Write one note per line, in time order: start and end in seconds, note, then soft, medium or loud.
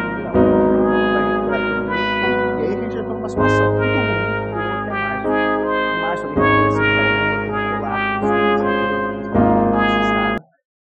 0.00 0.30 G#1 medium
0.00 0.31 G#2 medium
0.00 0.28 F3 medium
0.00 0.29 A#3 medium
0.00 0.29 D#4 medium
0.00 0.17 A#4 medium
0.34 3.32 G#1 medium
0.34 3.32 G#2 medium
0.34 1.77 F#3 medium
0.34 1.77 B3 medium
0.34 1.78 D#4 medium
0.75 1.50 G#4 medium
1.49 1.88 A#4 medium
1.87 2.62 B4 medium
2.21 3.30 F#3 medium
2.21 3.30 B3 medium
2.21 3.31 F#4 medium
3.36 6.33 G#1 medium
3.36 6.33 G#2 medium
3.36 4.79 G#3 medium
3.36 4.80 C4 medium
3.36 4.80 D#4 medium
3.36 3.73 C5 medium
3.77 4.54 A#4 medium
4.52 4.88 G#4 medium
4.90 5.27 G4 medium
5.24 6.31 G#3 medium
5.24 6.31 C4 medium
5.24 6.31 D#4 medium
5.24 5.65 G#4 medium
5.63 6.19 C5 medium
6.36 9.30 G#1 medium
6.36 9.30 G#2 medium
6.36 7.78 G#3 medium
6.36 7.78 C#4 medium
6.36 7.78 D#4 medium
6.36 6.76 C#5 loud
6.75 7.51 A#4 medium
7.49 7.85 G#4 medium
7.86 8.25 G4 medium
8.22 9.28 G#3 medium
8.22 9.28 C#4 medium
8.22 9.29 F4 medium
8.22 8.63 G#4 medium
8.61 9.16 C5 medium
9.34 10.38 G#1 medium
9.34 10.38 G#2 medium
9.34 10.38 A#3 medium
9.34 10.38 D#4 medium
9.34 10.38 F4 medium
9.73 10.38 G#4 medium